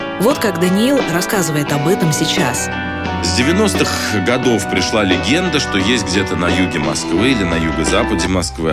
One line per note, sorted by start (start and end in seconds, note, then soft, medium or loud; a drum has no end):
0.00 0.24 A1 medium
0.00 0.64 A2 medium
0.00 0.30 G3 soft
0.00 0.98 G3 medium
0.00 0.31 C#4 medium
0.00 0.31 G4 medium
0.00 0.96 G4 medium
0.30 1.12 A1 loud
0.30 0.65 E3 medium
0.30 0.65 G3 medium
0.30 0.65 C#4 medium
0.30 kick loud
0.30 closed hi-hat medium
0.30 tambourine medium
0.35 0.63 G4 medium
0.63 1.00 C#4 medium
0.63 0.99 G4 medium
0.63 closed hi-hat medium
0.63 tambourine medium
0.68 1.00 G3 soft
0.97 1.34 A2 loud
0.97 1.34 E3 medium
0.97 1.67 G4 medium
0.97 snare loud
0.97 closed hi-hat loud
0.97 tambourine medium
1.01 1.34 G3 medium
1.01 1.33 C#4 medium
1.01 1.31 G4 medium
1.32 1.69 A#1 medium
1.32 1.69 G3 soft
1.32 1.68 C#4 medium
1.32 1.67 G4 medium
1.32 closed hi-hat medium
1.32 tambourine medium
1.66 1.95 B1 loud
1.66 2.03 B2 medium
1.66 kick loud
1.66 crash medium
1.66 tambourine soft
1.70 2.03 F#3 medium
1.70 2.04 B3 medium
1.70 2.03 D4 medium
1.70 2.01 F#4 medium
1.70 2.34 F#5 loud
2.01 2.43 B1 loud
2.01 4.77 B3 medium
2.01 2.37 D4 medium
2.01 2.37 F#4 soft
2.01 kick medium
2.01 closed hi-hat medium
2.01 tambourine medium
2.06 2.38 B3 soft
2.35 2.71 B2 medium
2.35 2.72 F#3 medium
2.35 snare loud
2.35 closed hi-hat loud
2.35 tambourine medium
2.39 2.72 B3 medium
2.39 2.72 D4 medium
2.39 2.72 F#4 medium
2.39 2.56 A5 loud
2.54 2.94 B1 medium
2.54 3.08 G5 loud
2.54 kick medium
2.69 3.06 D4 soft
2.69 closed hi-hat medium
2.69 tambourine soft
2.75 3.05 B3 soft
3.04 4.13 F#2 medium
3.04 3.39 F#3 medium
3.04 3.40 B3 medium
3.04 3.40 D4 medium
3.04 3.41 F#5 loud
3.04 kick loud
3.04 closed hi-hat medium
3.04 tambourine medium
3.09 3.39 F#4 medium
3.39 3.75 D4 medium
3.39 3.74 F#4 medium
3.39 3.75 E5 medium
3.39 closed hi-hat medium
3.39 tambourine medium
3.44 3.75 B3 soft
3.74 4.08 B2 medium
3.74 4.09 F#3 medium
3.74 4.09 B3 medium
3.74 4.09 D4 medium
3.74 4.07 F#4 medium
3.74 4.06 D5 medium
3.74 snare loud
3.74 closed hi-hat medium
3.74 tambourine medium
4.08 4.43 D4 soft
4.08 4.42 F#4 medium
4.08 4.78 F#5 loud
4.08 closed hi-hat medium
4.08 tambourine medium
4.12 4.44 B3 soft
4.43 4.69 B1 loud
4.43 4.78 B2 medium
4.43 4.78 F#3 medium
4.43 4.78 B3 medium
4.43 4.78 D4 medium
4.43 4.76 F#4 medium
4.43 kick loud
4.43 closed hi-hat loud
4.43 tambourine soft
4.77 5.17 A1 medium
4.77 5.11 B3 soft
4.77 5.11 D4 soft
4.77 5.11 F#4 medium
4.77 5.77 F#5 loud
4.77 kick medium
4.77 closed hi-hat medium
4.77 tambourine medium
5.11 5.45 B2 medium
5.11 5.46 F#3 medium
5.11 5.46 B3 medium
5.11 5.46 D4 medium
5.11 5.45 F#4 medium
5.11 snare loud
5.11 closed hi-hat loud
5.11 tambourine medium
5.29 5.42 A1 medium
5.29 kick medium
5.45 5.72 B1 medium
5.45 5.81 D4 soft
5.45 5.80 F#4 medium
5.45 closed hi-hat medium
5.45 tambourine soft
5.50 5.79 B3 soft
5.80 6.62 B1 loud
5.80 6.14 F#3 medium
5.80 6.14 B3 medium
5.80 6.15 D4 medium
5.80 6.12 F#4 medium
5.80 kick loud
5.80 closed hi-hat loud
5.80 tambourine medium
6.13 6.49 B3 soft
6.13 6.49 D4 medium
6.13 6.48 F#4 medium
6.13 closed hi-hat medium
6.13 tambourine medium
6.48 6.83 B2 medium
6.48 6.83 F#3 medium
6.48 6.84 B3 medium
6.48 6.83 D4 medium
6.48 6.82 F#4 loud
6.48 snare loud
6.48 closed hi-hat loud
6.48 tambourine medium
6.82 7.17 E2 medium
6.82 7.10 E2 medium
6.82 7.17 E3 soft
6.82 7.18 G3 medium
6.82 7.17 E4 medium
6.82 7.17 G4 medium
6.82 kick loud
6.82 tambourine medium
6.82 crash medium
7.16 7.43 E2 loud
7.16 7.51 E2 medium
7.16 7.52 B2 medium
7.16 7.52 E3 medium
7.16 7.52 G3 medium
7.16 7.51 E4 medium
7.16 7.81 E5 medium
7.16 tambourine soft
7.20 7.50 G4 medium
7.51 7.92 E2 loud
7.51 7.86 E3 soft
7.51 7.85 G3 soft
7.51 7.86 E4 medium
7.51 7.86 G4 medium
7.51 kick medium
7.51 closed hi-hat medium
7.51 tambourine medium
7.70 snare soft
7.85 8.19 E2 medium
7.85 8.20 B2 medium
7.85 8.21 E3 medium
7.85 8.20 G3 medium
7.85 8.19 E4 medium
7.85 8.17 G4 medium
7.85 8.01 G5 loud
7.85 snare loud
7.85 closed hi-hat loud
7.85 tambourine medium
8.02 8.27 E2 medium
8.02 8.27 A5 loud
8.02 kick medium
8.18 8.27 E3 soft
8.18 8.27 G3 soft
8.18 8.27 E4 soft
8.18 8.27 G4 medium
8.18 closed hi-hat medium
8.18 tambourine soft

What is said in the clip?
Вот как Даниил рассказывает об этом сейчас. С 90-х годов пришла легенда, что есть где-то на юге Москвы или на юго-западе Москвы